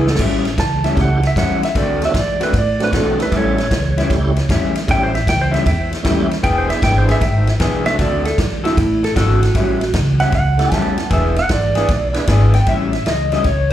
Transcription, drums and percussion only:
0.07 snare medium
0.15 kick medium
0.15 snare loud
0.15 crash loud
0.20 snare soft
0.45 snare soft
0.45 ride medium
0.58 kick medium
0.58 snare loud
0.58 ride medium
0.84 snare soft
0.84 ride medium
0.97 kick medium
0.97 snare soft
0.97 ride medium
1.23 snare soft
1.23 ride medium
1.36 kick medium
1.36 snare loud
1.36 ride medium
1.63 snare soft
1.63 ride medium
1.75 kick medium
1.75 snare soft
1.75 ride medium
2.02 snare soft
2.02 ride medium
2.14 kick medium
2.14 snare loud
2.14 ride medium
2.41 snare soft
2.41 ride medium
2.53 kick medium
2.53 snare soft
2.53 ride medium
2.80 snare soft
2.80 ride medium
2.93 kick medium
2.93 snare loud
2.93 ride medium
3.20 snare soft
3.20 ride medium
3.32 kick medium
3.32 snare soft
3.32 ride medium
3.58 snare soft
3.58 ride medium
3.71 kick medium
3.71 snare loud
3.71 ride medium
3.98 snare soft
3.98 ride medium
4.10 kick medium
4.10 snare soft
4.10 ride medium
4.36 snare soft
4.36 ride medium
4.49 kick medium
4.49 snare loud
4.49 ride medium
4.75 snare soft
4.75 ride medium
4.88 kick loud
4.88 snare soft
4.88 ride loud
5.15 snare soft
5.15 ride medium
5.27 kick medium
5.27 snare loud
5.27 ride loud
5.54 snare soft
5.54 ride medium
5.66 kick medium
5.66 snare soft
5.66 ride medium
5.93 snare soft
5.93 ride medium
6.05 kick medium
6.05 snare loud
6.05 ride medium
6.31 snare soft
6.31 ride medium
6.44 kick medium
6.44 snare soft
6.44 ride medium
6.70 snare soft
6.70 ride medium
6.82 kick medium
6.82 snare loud
6.82 ride medium
7.09 snare soft
7.09 ride medium
7.21 kick medium
7.21 snare soft
7.21 ride medium
7.47 snare soft
7.47 ride medium
7.60 kick loud
7.60 snare loud
7.60 ride medium
7.86 snare soft
7.86 ride medium
7.99 kick medium
7.99 snare soft
7.99 ride medium
8.25 snare soft
8.25 ride medium
8.38 kick loud
8.38 snare loud
8.38 ride medium
8.65 snare soft
8.65 ride medium
8.77 kick medium
8.77 snare soft
8.77 ride medium
9.04 snare soft
9.04 ride medium
9.16 kick medium
9.16 snare loud
9.16 ride loud
9.43 snare soft
9.43 ride medium
9.55 kick medium
9.55 snare soft
9.55 ride medium
9.81 snare soft
9.81 ride medium
9.94 kick loud
9.94 snare loud
9.94 ride medium
10.20 snare soft
10.20 ride medium
10.32 kick medium
10.32 snare soft
10.32 ride medium
10.59 snare soft
10.59 ride medium
10.71 kick medium
10.71 snare loud
10.71 ride medium
10.98 snare soft
10.98 ride medium
11.11 kick loud
11.11 snare soft
11.11 ride medium
11.36 snare soft
11.36 ride medium
11.49 kick medium
11.49 snare loud
11.49 ride medium
11.75 snare soft
11.75 ride medium
11.88 kick medium
11.88 snare soft
11.88 ride medium
12.14 snare soft
12.14 ride medium
12.27 kick medium
12.27 snare loud
12.27 ride loud
12.54 snare soft
12.54 ride medium
12.66 kick loud
12.66 snare soft
12.66 ride medium
12.93 snare soft
12.93 ride medium
13.06 snare loud
13.06 ride medium
13.32 snare soft
13.32 ride medium
13.44 kick loud
13.44 snare soft
13.44 ride medium

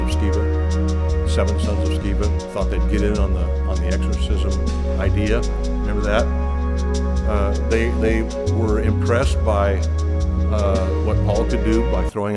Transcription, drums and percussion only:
0.12 shaker medium
0.33 shaker soft
0.71 shaker medium
0.88 shaker medium
1.09 kick medium
1.09 shaker soft
1.48 shaker medium
1.63 snare loud
1.63 shaker medium
1.85 shaker soft
2.01 kick loud
2.23 shaker medium
2.39 shaker medium
2.61 kick loud
2.61 shaker soft
2.98 shaker medium
3.15 kick loud
3.15 shaker medium
3.76 shaker medium
3.91 shaker medium
4.13 kick medium
4.13 shaker medium
4.51 shaker medium
4.67 snare medium
4.67 shaker medium
5.05 kick loud
5.26 shaker medium
5.43 shaker medium
5.64 shaker soft
6.03 shaker medium
6.19 shaker medium
6.78 shaker medium
6.95 shaker medium
7.16 kick medium
7.16 shaker soft
7.55 shaker medium
7.71 snare medium
7.71 shaker medium
8.09 kick loud
8.30 shaker medium
8.47 shaker medium
8.68 kick loud
8.68 shaker soft
9.06 shaker medium
9.22 kick loud
9.22 shaker medium
9.83 shaker medium
9.98 shaker medium
10.20 kick medium
10.20 shaker medium
10.58 shaker medium
10.74 snare medium
10.74 shaker medium
11.12 kick loud
11.35 shaker medium
11.50 shaker medium
11.72 shaker soft

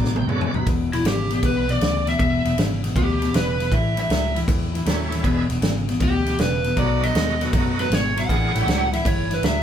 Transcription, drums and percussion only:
0.04 snare medium
0.16 high tom medium
0.29 mid tom medium
0.41 mid tom loud
0.54 floor tom medium
0.67 kick loud
0.67 snare soft
0.67 ride medium
0.93 snare soft
0.93 ride medium
1.05 snare loud
1.05 ride medium
1.30 snare soft
1.30 ride medium
1.43 kick loud
1.43 ride medium
1.69 snare soft
1.69 ride medium
1.81 snare loud
1.81 ride medium
2.07 snare soft
2.07 ride medium
2.19 kick loud
2.19 ride medium
2.45 snare soft
2.45 ride medium
2.58 snare loud
2.58 ride medium
2.84 snare soft
2.84 ride medium
2.96 kick loud
2.96 ride medium
3.22 snare soft
3.22 ride medium
3.34 snare loud
3.34 ride medium
3.60 snare soft
3.60 ride medium
3.72 kick loud
3.72 ride medium
3.97 snare soft
3.97 ride medium
4.10 snare loud
4.10 ride medium
4.36 snare soft
4.36 ride medium
4.48 kick loud
4.48 snare soft
4.48 ride loud
4.75 snare soft
4.75 ride medium
4.86 snare loud
4.86 ride medium
5.12 snare soft
5.12 ride medium
5.24 kick loud
5.24 ride medium
5.50 snare soft
5.50 ride medium
5.62 snare loud
5.62 ride medium
5.89 snare soft
5.89 ride medium
6.00 kick loud
6.00 ride medium
6.26 snare soft
6.26 ride medium
6.39 snare loud
6.39 ride medium
6.64 snare soft
6.64 ride medium
6.77 kick loud
6.77 ride medium
7.03 snare soft
7.03 ride medium
7.15 snare loud
7.15 ride medium
7.41 snare soft
7.41 ride medium
7.53 kick loud
7.53 ride loud
7.79 snare soft
7.79 ride medium
7.92 snare loud
7.92 ride medium
8.17 snare soft
8.17 ride medium
8.29 kick loud
8.29 ride medium
8.55 snare soft
8.55 ride medium
8.68 snare loud
8.68 ride medium
8.93 snare soft
8.93 ride medium
9.05 kick loud
9.05 ride loud
9.31 snare soft
9.31 ride medium
9.43 snare loud
9.43 ride medium

